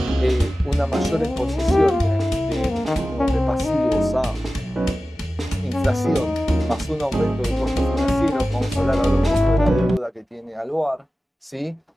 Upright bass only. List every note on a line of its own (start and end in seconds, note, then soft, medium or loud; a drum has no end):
0.08 0.39 C#2 medium
0.40 0.71 F2 medium
0.72 1.03 D#2 medium
1.05 1.35 C#2 medium
1.36 1.67 C2 medium
1.68 1.99 E2 loud
2.00 2.31 G2 medium
2.32 2.63 C2 medium
2.64 2.82 F2 loud
2.84 muted upright bass stroke soft
2.96 3.27 C#2 loud
3.28 3.59 C2 medium
3.59 3.91 A#1 medium
3.92 4.23 F#1 medium
4.24 4.54 A1 loud
4.55 4.86 B1 medium
4.88 5.19 D#2 medium
5.19 5.51 E2 medium
5.52 5.83 F#2 loud
5.84 6.15 G#2 medium
6.16 6.47 E2 medium
6.48 6.79 D#2 medium
6.80 6.98 C#2 loud
7.00 muted upright bass stroke soft
7.12 7.43 G#1 medium
7.44 7.75 A1 loud
7.76 8.07 C#2 medium
8.08 8.27 A#1 loud
8.28 muted upright bass stroke soft
8.40 8.71 G#1 medium
8.72 9.03 F1 medium
9.04 9.34 E1 loud
9.34 9.66 G#1 loud
9.66 9.97 B1 loud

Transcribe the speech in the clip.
eh, una mayor exposición de, digamos, de pasivos a inflación más un aumento de costos financieros, vamos a hablar ahora un poco de la deuda que tiene Aluar, ¿sí?